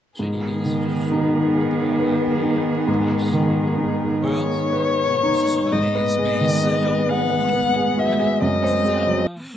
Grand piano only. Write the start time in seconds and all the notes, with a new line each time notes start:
0.19 G#2
0.65 D#3
1.11 D#4
1.55 G#4
1.99 B4
2.43 D#4
2.88 G#2
3.33 D#3
3.78 D#4
4.24 G#4
4.72 B4
5.23 D#4
5.72 G#2
5.95 B4
6.19 G#4
6.41 D#3
6.63 G#4
6.87 B4
7.09 G#4
7.31 B4
7.53 B3
7.76 G#4
7.98 F#4
8.19 G#4
8.42 F#2
8.64 C5
8.85 G#4
9.07 F#3